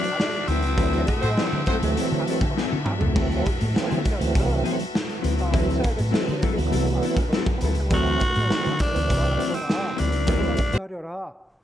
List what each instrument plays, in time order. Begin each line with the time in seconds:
Already playing: tenor saxophone D4, string section F#4 A4 D5 E5
0.04 muted clean electric guitar stroke, closed hi-hat
0.19 muted clean electric guitar stroke, snare
0.33 muted clean electric guitar stroke, closed hi-hat
0.48 fingered electric bass D2, clean electric guitar F#3 C4 E4 B4, tenor saxophone C4, closed hi-hat
0.62 fingered electric bass C#2, clean electric guitar F#3 C4 E4 B4, closed hi-hat
0.76 fingered electric bass D2, tonewheel organ E3 F#3 A3 D4, clean electric guitar F#3 C4 E4 B4, kick, closed hi-hat
0.93 closed hi-hat
1.07 tenor saxophone C4, kick, closed hi-hat
1.22 fingered electric bass A2, horn section A3 F#4 C5, muted clean electric guitar stroke, closed hi-hat
1.36 tonewheel organ E3 F#3 A3 C4, clean electric guitar F#3 C4 E4 A4, snare
1.53 fingered electric bass D3, muted clean electric guitar stroke
1.66 clean electric guitar F#3 C4 E4 A4, horn section A3 F#4 C5, kick, closed hi-hat
1.80 fingered electric bass D2, tonewheel organ E3 F#3 A3 C4, muted clean electric guitar stroke, closed hi-hat
1.97 clean electric guitar F#3 C4 E4 A4, closed hi-hat
2.11 fingered electric bass D3, muted clean electric guitar stroke, closed hi-hat
2.27 clean electric guitar F#3 C4 E4 A4, closed hi-hat
2.41 fingered electric bass D3, muted clean electric guitar stroke, kick, closed hi-hat
2.56 clean electric guitar F#3 C4 E4 A4, snare
2.73 fingered electric bass D3
2.86 muted clean electric guitar stroke, mid tom
3.01 fingered electric bass C#2, clean electric guitar F#3 C4 E4 A4, floor tom
3.14 fingered electric bass D2, tonewheel organ E3 F#3 A3 C4, clean electric guitar F#3 C4 E4 A4, string section B4, kick, crash
3.32 closed hi-hat
3.46 kick, closed hi-hat
3.60 fingered electric bass A2, muted clean electric guitar stroke, closed hi-hat
3.74 tonewheel organ E3 F#3 A3 C4, muted clean electric guitar stroke, muted fingered electric bass stroke, snare
3.88 clean electric guitar F#3 C4 E4 A4, closed hi-hat
3.92 fingered electric bass D3
4.05 kick, snare, closed hi-hat
4.19 fingered electric bass D2, tonewheel organ E3 F#3 A3 C4, muted clean electric guitar stroke, closed hi-hat
4.35 fingered electric bass C2, muted clean electric guitar stroke, kick, closed hi-hat
4.49 muted clean electric guitar stroke, closed hi-hat
4.63 clean electric guitar F#3 C4 E4 A4, closed hi-hat
4.78 muted clean electric guitar stroke, closed hi-hat
4.93 muted clean electric guitar stroke, snare
5.07 muted clean electric guitar stroke, closed hi-hat
5.21 fingered electric bass D2, clean electric guitar F#3 C4 E4 B4, closed hi-hat
5.36 fingered electric bass C#2, clean electric guitar F#3 C4 E4 B4, closed hi-hat
5.51 fingered electric bass D2, tonewheel organ E3 F#3 A3 C4, clean electric guitar F#3 C4 E4 B4, kick, closed hi-hat
5.70 closed hi-hat
5.84 kick, closed hi-hat
5.98 fingered electric bass A2, muted clean electric guitar stroke, closed hi-hat
6.11 tonewheel organ E3 F#3 A3 C4, clean electric guitar F#3 C4 E4 A4, muted fingered electric bass stroke, snare
6.27 fingered electric bass D3, muted clean electric guitar stroke, closed hi-hat
6.42 clean electric guitar F#3 C4 E4 A4, kick, closed hi-hat
6.56 fingered electric bass D2, tonewheel organ E3 F#3 A3 B3, muted clean electric guitar stroke, closed hi-hat
6.71 fingered electric bass C2, clean electric guitar F#3 C4 E4 A4, closed hi-hat
6.86 muted clean electric guitar stroke, closed hi-hat
7.02 clean electric guitar F#3 C4 E4 A4, closed hi-hat
7.17 muted clean electric guitar stroke, kick, closed hi-hat
7.33 clean electric guitar F#3 C4 E4 A4, snare
7.46 muted clean electric guitar stroke, kick, closed hi-hat
7.61 fingered electric bass D2, clean electric guitar F#3 C4 E4 A4, closed hi-hat
7.75 fingered electric bass C#2, muted clean electric guitar stroke, closed hi-hat
7.90 fingered electric bass D2, tonewheel organ E3 F#3 A3 C4, clean electric guitar F#3 C4 E4 A4, tenor saxophone F#4, kick, closed hi-hat
8.06 closed hi-hat
8.20 kick, closed hi-hat
8.35 fingered electric bass A2, muted clean electric guitar stroke, closed hi-hat
8.49 tonewheel organ E3 F#3 A3 C4, muted clean electric guitar stroke, muted fingered electric bass stroke, snare
8.64 fingered electric bass D3, clean electric guitar F#3 C4 E4 A4, closed hi-hat
8.79 tenor saxophone D4, kick, snare, closed hi-hat
8.93 fingered electric bass D2, tonewheel organ E3 F3 A3 C4, muted clean electric guitar stroke, closed hi-hat
9.00 tonewheel organ F#3
9.08 fingered electric bass C2, muted clean electric guitar stroke, kick, closed hi-hat
9.23 muted clean electric guitar stroke, closed hi-hat
9.37 clean electric guitar F#3 C4 E4 A4, closed hi-hat
9.53 tenor saxophone C4, muted clean electric guitar stroke, closed hi-hat
9.66 muted clean electric guitar stroke, snare
9.82 muted clean electric guitar stroke
9.96 clean electric guitar F#3 C4 E4 B4, tenor saxophone D4, closed hi-hat
10.00 fingered electric bass D2
10.11 fingered electric bass C#2, clean electric guitar F#3 C4 E4 B4, closed hi-hat
10.25 fingered electric bass D2, tonewheel organ E3 F#3 A3, clean electric guitar F3 B3 D#4 A#4, kick, closed hi-hat
10.29 tonewheel organ C4
10.37 clean electric guitar F#3 C4 E4 B4
10.43 closed hi-hat
10.57 kick, closed hi-hat
10.72 fingered electric bass A2, horn section A3 F#4 C5, muted clean electric guitar stroke, closed hi-hat